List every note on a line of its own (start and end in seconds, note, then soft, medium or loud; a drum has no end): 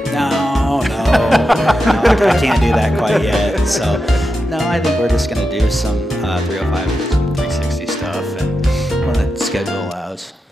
0.00 0.44 A3 medium
0.00 0.45 C#4 medium
0.00 0.45 E4 medium
0.00 0.45 A4 medium
0.00 0.27 C#5 medium
0.05 0.17 B2 medium
0.05 closed hi-hat medium
0.19 0.41 F#2 medium
0.31 0.84 E5 medium
0.31 snare loud
0.31 closed hi-hat medium
0.53 0.66 D#2 medium
0.53 0.75 A3 medium
0.53 0.75 C#4 medium
0.53 0.75 E4 medium
0.53 0.75 G#4 medium
0.53 kick medium
0.53 closed hi-hat medium
0.79 0.92 B1 medium
0.79 1.05 A3 medium
0.79 1.03 C#4 medium
0.79 1.05 E4 medium
0.79 1.05 F#4 medium
0.79 closed hi-hat medium
1.04 1.17 D#2 medium
1.04 1.25 A#3 medium
1.04 1.25 C#4 medium
1.04 1.26 F4 medium
1.04 1.26 G#4 medium
1.04 1.57 D#5 medium
1.04 kick loud
1.04 closed hi-hat medium
1.20 1.42 D#2 medium
1.29 1.51 A#3 medium
1.29 1.50 C#4 medium
1.29 1.50 F4 medium
1.29 1.51 G#4 medium
1.29 closed hi-hat medium
1.54 1.96 A#3 medium
1.54 1.96 C#4 medium
1.54 1.96 F4 medium
1.54 1.96 G#4 medium
1.54 2.34 D#5 medium
1.54 closed hi-hat medium
1.58 1.69 D#3 medium
1.69 1.92 A#1 medium
1.80 snare loud
1.80 closed hi-hat medium
2.04 2.18 G2 medium
2.04 2.26 A#3 medium
2.04 2.26 C#4 medium
2.04 2.26 F4 medium
2.04 2.26 G#4 medium
2.04 kick medium
2.04 closed hi-hat medium
2.31 2.44 D#2 medium
2.31 2.72 A#3 medium
2.31 2.72 C#4 medium
2.31 2.72 F4 medium
2.31 2.72 G#4 medium
2.31 2.51 F5 medium
2.31 closed hi-hat medium
2.45 muted slap bass stroke soft
2.51 2.58 A#5 medium
2.56 2.68 D#2 medium
2.56 kick loud
2.56 closed hi-hat medium
2.61 3.12 G#5 medium
2.70 2.93 D#2 medium
2.82 3.03 A#3 medium
2.82 3.03 C#4 medium
2.82 3.03 F4 medium
2.82 3.03 G#4 medium
2.82 closed hi-hat medium
3.06 3.20 D#3 medium
3.06 3.47 A#3 medium
3.06 3.48 C#4 medium
3.06 3.48 F4 medium
3.06 3.48 G4 medium
3.06 closed hi-hat medium
3.21 3.43 A#1 medium
3.33 snare loud
3.33 closed hi-hat medium
3.57 3.69 G2 medium
3.57 3.78 A#3 medium
3.57 3.78 C#4 medium
3.57 3.78 F4 medium
3.57 3.78 G#4 medium
3.57 3.70 A#5 medium
3.57 kick medium
3.57 closed hi-hat medium
3.70 3.83 G5 medium
3.83 3.95 D#2 medium
3.83 4.09 A#3 medium
3.83 4.09 C#4 medium
3.83 4.07 F4 medium
3.83 4.09 G4 medium
3.83 4.07 F5 medium
3.83 closed hi-hat medium
3.97 muted slap bass stroke soft
4.08 4.20 A#1 medium
4.08 4.29 C4 medium
4.08 4.29 D#4 medium
4.08 4.29 F4 medium
4.08 4.29 G#4 medium
4.08 4.59 F5 loud
4.08 kick loud
4.08 closed hi-hat medium
4.21 4.44 A#1 medium
4.34 4.55 C4 medium
4.34 4.55 D#4 medium
4.34 4.55 F4 medium
4.34 4.55 G4 medium
4.34 closed hi-hat medium
4.57 4.71 A#2 medium
4.57 4.99 C4 medium
4.57 4.99 D#4 medium
4.57 4.99 F4 medium
4.57 4.99 A#4 medium
4.57 4.86 F5 medium
4.57 closed hi-hat medium
4.72 4.95 F2 medium
4.84 5.36 D#5 medium
4.84 snare loud
4.84 closed hi-hat medium
5.07 5.21 D2 medium
5.07 5.29 C4 medium
5.07 5.29 D#4 medium
5.07 5.29 F4 medium
5.07 5.30 G4 medium
5.07 kick medium
5.07 closed hi-hat medium
5.35 5.47 A#1 medium
5.35 5.76 C4 medium
5.35 5.76 D#4 medium
5.35 5.76 F4 medium
5.35 5.76 G#4 medium
5.35 5.62 D5 medium
5.35 closed hi-hat medium
5.60 5.72 A#1 medium
5.60 6.59 C5 medium
5.60 kick medium
5.60 closed hi-hat medium
5.73 5.96 A#1 medium
5.85 6.06 C4 medium
5.85 6.06 D#4 medium
5.85 6.06 F4 medium
5.85 6.06 G#4 medium
5.85 closed hi-hat medium
6.09 6.22 A#2 medium
6.09 6.51 C4 medium
6.09 6.51 D#4 medium
6.09 6.51 F4 medium
6.09 6.51 G#4 medium
6.09 closed hi-hat medium
6.23 6.46 F2 medium
6.36 snare medium
6.49 snare soft
6.60 6.73 D2 medium
6.60 6.81 C4 medium
6.60 6.82 D#4 medium
6.60 6.82 F4 medium
6.60 6.82 G4 medium
6.74 snare medium
6.85 6.97 A#1 medium
6.85 7.10 C4 medium
6.85 7.12 D#4 medium
6.85 7.10 F4 medium
6.85 7.12 G#4 medium
6.85 snare medium
7.00 snare medium
7.10 7.35 G1 medium
7.10 7.32 A#3 medium
7.10 7.32 C4 medium
7.10 7.32 F4 medium
7.10 7.32 A4 medium
7.10 kick medium
7.10 closed hi-hat medium
7.37 7.49 F1 medium
7.37 7.58 A#3 medium
7.37 7.58 C4 medium
7.37 7.58 F4 medium
7.37 7.58 A4 medium
7.37 8.10 D5 medium
7.37 closed hi-hat medium
7.50 7.73 D2 medium
7.63 8.04 A#3 medium
7.63 8.04 C4 medium
7.63 8.04 F4 medium
7.63 8.04 A4 medium
7.63 closed hi-hat medium
7.88 snare loud
7.88 closed hi-hat medium
8.02 8.35 G2 medium
8.13 8.34 A#3 medium
8.13 8.34 C4 medium
8.13 8.34 F4 medium
8.13 8.34 A4 medium
8.13 8.61 A#4 medium
8.13 closed hi-hat medium
8.39 8.62 G1 medium
8.39 8.80 A#3 medium
8.39 8.80 C4 medium
8.39 8.80 F4 medium
8.39 8.81 C5 medium
8.39 closed hi-hat medium
8.64 8.87 G1 medium
8.64 8.90 C5 medium
8.64 kick medium
8.64 closed hi-hat medium
8.89 9.01 F1 medium
8.89 9.10 A#3 medium
8.89 9.10 C4 medium
8.89 9.11 F4 medium
8.89 9.62 A#4 medium
8.89 9.11 C5 medium
8.89 closed hi-hat medium
9.02 9.25 D2 medium
9.14 9.55 A#3 medium
9.14 9.55 C4 medium
9.14 9.55 F4 medium
9.14 9.56 C5 medium
9.14 kick medium
9.14 closed hi-hat medium
9.40 snare loud
9.40 closed hi-hat medium
9.54 9.87 G2 medium
9.65 9.86 A#3 medium
9.65 9.86 C4 medium
9.65 9.86 F4 medium
9.65 9.86 A4 medium
9.65 9.92 F5 medium
9.65 closed hi-hat medium